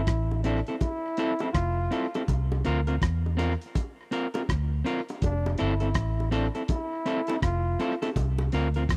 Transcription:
Already playing: E4
0.07 A1, kick, cross-stick, closed hi-hat
0.31 high bongo
0.43 C4 D4 E4 A4, closed hi-hat, high bongo
0.67 C4 E4 A4, closed hi-hat
0.80 E4, kick, closed hi-hat, high bongo
1.17 C4 E4 A4, closed hi-hat
1.39 C4 E4 A4, closed hi-hat, high bongo
1.53 F1 F4, kick, cross-stick, closed hi-hat
1.91 C4 E4 A4, closed hi-hat, low bongo
2.14 C4 E4 A4, closed hi-hat, high bongo
2.28 C2, kick, closed hi-hat, high bongo
2.52 high bongo
2.65 D2 C4 F4 A#4, closed hi-hat
2.87 C4 F4 A#4, closed hi-hat
3.02 E2, kick, cross-stick, closed hi-hat
3.26 high bongo
3.37 C4 F4 A#4, closed hi-hat, high bongo
3.62 closed hi-hat
3.75 kick, closed hi-hat, high bongo
4.11 C4 F4 A#4, closed hi-hat
4.34 C4 F4 A#4, closed hi-hat, high bongo
4.49 D2, kick, cross-stick, closed hi-hat
4.84 C4 F4 A#4, closed hi-hat, low bongo
5.09 closed hi-hat, high bongo
5.22 F1 D4, kick, closed hi-hat, high bongo
5.46 high bongo
5.57 G1 C4 E4 A4, closed hi-hat
5.80 C4 E4 A4, closed hi-hat
5.94 A1, kick, cross-stick, closed hi-hat
6.20 high bongo
6.31 C4 D4 E4 A4, closed hi-hat, high bongo
6.55 C4 E4 A4, closed hi-hat
6.68 E4, kick, closed hi-hat, high bongo
7.06 C4 E4 A4, closed hi-hat
7.27 C4 E4 A4, closed hi-hat, high bongo
7.42 F1 F4, kick, cross-stick, closed hi-hat
7.79 C4 E4 A4, closed hi-hat, low bongo
8.02 C4 E4 A4, closed hi-hat, high bongo
8.16 C2, kick, closed hi-hat, high bongo
8.38 high bongo
8.52 D2 C4 F4 A#4, closed hi-hat
8.74 C4 F4 A#4, closed hi-hat
8.89 E2, kick, cross-stick, closed hi-hat

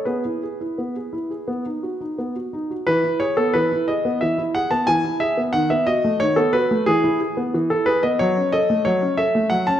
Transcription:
0.05 B3 G#4 B4
0.25 E4
0.43 G#4
0.61 E4
0.78 B3
0.96 G#4
1.13 E4
1.31 G#4
1.48 B3
1.66 D#4
1.83 F#4
2.01 D#4
2.18 B3
2.36 F#4
2.53 D#4
2.70 F#4
2.87 E3 B4
3.20 G#4 C#5
3.37 B3 A4
3.54 E3 B4
3.88 G#4 D#5
4.05 B3
4.21 E3 E5
4.38 E4
4.55 G#4 F#5
4.71 B3 A5
4.87 E3 G#5
5.04 E4
5.20 G#4 E5
5.37 B3
5.53 D#3 F#5
5.70 B3 E5
5.87 F#4 D#5
6.04 A3
6.20 D#3 C#5
6.36 B3 A4
6.53 F#4 B4
6.71 A3
6.86 E3 G#4
7.04 E4
7.21 G#4
7.37 B3
7.54 E3
7.70 E4 A4
7.86 G#4 B4
8.03 B3 D#5
8.19 F#3 C#5
8.37 C#4
8.52 A4 D#5
8.70 A3
8.85 F#3 C#5
9.02 C#4
9.17 A4 E5
9.35 A3
9.50 F#3 F#5
9.67 C#4 A5

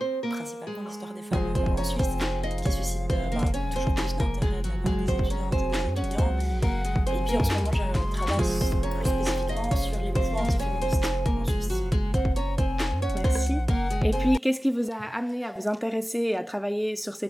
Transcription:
0.01 C4 C5
0.23 A#3 A#4
0.67 G#3 G#4
1.31 F1 F3 G#3 F4 G#4, kick, closed hi-hat
1.35 C5
1.55 F1 C4 C5 G#5, kick, closed hi-hat
1.66 kick
1.77 C#4 C#5 A#5, closed hi-hat
1.99 F1 C4 C5 G#5, kick, closed hi-hat
2.21 snare, clap, closed hi-hat
2.43 D#4 D#5 F5, closed hi-hat
2.51 closed hi-hat
2.58 closed hi-hat
2.66 F1 C#4 C#5, kick, closed hi-hat
2.88 closed hi-hat
3.10 F1 C4 C5 F5, kick, closed hi-hat
3.32 A#3 A#4, closed hi-hat
3.39 F1, kick, closed hi-hat
3.46 closed hi-hat
3.54 C#4 C#5 G#5, closed hi-hat
3.65 D#1
3.76 F1 C4 C5, closed hi-hat
3.87 F1, kick
3.97 snare, clap, closed hi-hat
4.20 F1 A#3 A#4, kick, closed hi-hat
4.42 F1 G#3 G#4, kick, closed hi-hat
4.64 G#1 F#3 F#4, closed hi-hat
4.75 F1
4.84 F#1 F#3 G#3 F#4 G#4, kick, closed hi-hat
5.08 F#1 C4 C5 F#5, kick, closed hi-hat
5.19 kick
5.30 C#4 C#5 A#5, closed hi-hat
5.52 F1 C4 C5 G#5, kick, closed hi-hat
5.74 snare, clap, closed hi-hat
5.85 F#2
5.96 C#4 C#5 F#5, closed hi-hat
6.02 F1, closed hi-hat
6.11 closed hi-hat
6.18 C#2 C4 C5, kick, closed hi-hat
6.40 closed hi-hat
6.51 A#1
6.62 F#1 A#3 A#4 F#5, kick, closed hi-hat
6.85 G#3 G#4, closed hi-hat
6.96 F#1, kick
7.06 C4 C5 G#5, closed hi-hat
7.29 A#3 A#4, closed hi-hat
7.40 F#2, kick
7.50 snare, clap, closed hi-hat
7.58 C#2, closed hi-hat
7.66 closed hi-hat
7.73 F#1 G#3 G#4 A#5, kick, closed hi-hat
7.95 F#1 C6, kick, snare, closed hi-hat
8.17 C#6, closed hi-hat
8.22 closed hi-hat
8.28 F#2, snare, clap, closed hi-hat
8.33 F3, closed hi-hat
8.38 F1 G#3 F4 G#4 C5, kick, closed hi-hat
8.61 F1 C4 C5 G#5, kick, closed hi-hat
8.72 kick
8.83 C#4 C#5 A#5, closed hi-hat
9.05 F1 C4 C5 G#5, kick, closed hi-hat
9.27 snare, clap, closed hi-hat
9.49 D#4 D#5 F5, closed hi-hat
9.57 closed hi-hat
9.64 closed hi-hat
9.71 F1 C#4 C#5, kick, closed hi-hat
9.93 closed hi-hat
10.15 F1 C4 C5 F5, kick, closed hi-hat
10.37 A#3 A#4, closed hi-hat
10.45 F1, kick, closed hi-hat
10.52 closed hi-hat
10.59 C#4 C#5 G#5, closed hi-hat
10.71 D#1
10.82 F1 C4 C5, closed hi-hat
10.93 F1, kick
11.03 snare, clap, closed hi-hat
11.26 F1 A#3 A#4, kick, closed hi-hat
11.48 F1 G#3 G#4, kick, closed hi-hat
11.70 G#1 F#3 F#4, closed hi-hat
11.81 F1
11.92 F#1 G#3 G#4, kick, closed hi-hat
12.14 F#1 C4 C5 F#5, kick, closed hi-hat
12.25 kick
12.36 C#4 C#5 A#5, closed hi-hat
12.58 F1 C4 C5 G#5, kick, closed hi-hat
12.80 snare, clap, closed hi-hat
12.91 F#2
13.02 C#4 C#5 F#5, closed hi-hat
13.08 F1, closed hi-hat
13.17 closed hi-hat
13.24 C#2 C4 C5, kick, cross-stick, closed hi-hat
13.35 cross-stick
13.46 closed hi-hat
13.57 A#1
13.68 F#1 A#3 A#4 F#5, kick, closed hi-hat
13.90 G#3 G#4, closed hi-hat
14.01 F#1, kick
14.12 C4 C5 G#5, closed hi-hat

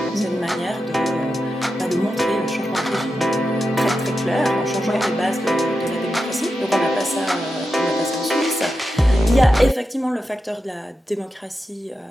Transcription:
Already playing: C3 A3 G4 B4, riser
0.21 closed hi-hat
0.49 clap, closed hi-hat
0.94 C4 E4 G4 B4, closed hi-hat
1.06 closed hi-hat
1.23 cross-stick
1.34 closed hi-hat
1.63 clap, closed hi-hat
1.80 closed hi-hat
1.91 closed hi-hat
2.19 C4 E4 G4 B4, closed hi-hat
2.48 cross-stick, closed hi-hat
2.76 clap, closed hi-hat
2.85 clap
2.93 clap
2.99 clap
3.21 C4 E4 G4 B4, closed hi-hat
3.33 closed hi-hat
3.61 cross-stick, closed hi-hat
3.77 C4 E4 G4 B4, closed hi-hat
3.89 clap, closed hi-hat
4.06 cross-stick, closed hi-hat
4.17 closed hi-hat
4.45 C4 E4 G4 B4, closed hi-hat
4.74 closed hi-hat
5.02 clap, closed hi-hat
5.47 C4 E4 G4 B4, closed hi-hat
5.59 closed hi-hat
5.76 cross-stick
5.87 closed hi-hat
6.15 clap, closed hi-hat
6.32 closed hi-hat
6.44 closed hi-hat
6.72 C4 E4 G4 B4, closed hi-hat
7.00 cross-stick, closed hi-hat
7.29 clap, closed hi-hat
7.73 C4 E4 G4 B4, closed hi-hat
8.14 cross-stick, closed hi-hat
8.30 C4 E4 G4 B4, closed hi-hat
8.42 snare
8.61 snare
8.80 snare
8.98 A1 C3 C4 E4 G4 B4, kick, closed hi-hat, crash, downlifter
9.27 closed hi-hat, shaker
9.43 G1, kick
9.55 clap, closed hi-hat

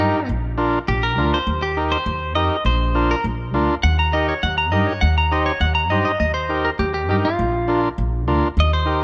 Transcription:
0.00 G2 D#4 G4 A#4
0.29 A#1
0.58 D4 F4 A#4
0.88 A#1 G4
1.03 A#4
1.17 D2 D4 F4 A#4
1.34 C5
1.47 D#2
1.62 G4
1.77 D#4 G4 A#4
1.92 C5
2.06 D#2
2.35 F2 D#4 G4 A#4 D#5
2.65 A#1 C5
2.95 D4 F4 A#4
3.11 A#4
3.24 A#1
3.53 D2 D4 F4 A#4
3.83 D#2 F#5
3.99 A#5
4.13 D#4 G4 A#4 D#5
4.29 C#5
4.43 D#2 F#5
4.58 A#5
4.72 G2 D#4 G4 A#4 D#5
4.87 C#5
5.01 D#2 F#5
5.18 A#5
5.31 D#4 G4 C5 D#5
5.46 C#5
5.60 D#2 F#5
5.75 A#5
5.90 G2 D#4 G4 C5 D#5
6.05 D#5
6.20 D#2 D#5
6.34 C5
6.49 D#4 G4 A#4
6.65 A#4
6.79 D#2 G4
6.94 G4
7.09 G2 D#4 G4 A#4
7.25 F4
7.39 A#1
7.68 D4 F4 A#4
7.98 A#1
8.28 D2 D4 F4 A#4
8.57 D#2 D#5
8.73 C5
8.85 D#4 G4 A#4

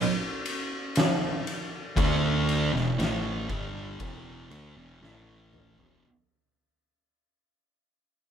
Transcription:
0.45 ride
0.95 snare, ride
1.47 ride
1.96 D2 D3 A3 D4, kick, ride
2.49 ride
2.73 E1 E2 B2, snare
2.98 A1 A2 E3 A3, snare, ride
3.49 G1 G2 D3 G3, kick, ride
4.00 E1 E2 B2 E3, kick, ride
4.50 D2 D3 A3, ride
4.75 E1 E2 B2
5.02 A1 A2 E3 A3, snare
5.53 mid tom
5.78 E1 E2 B2, floor tom

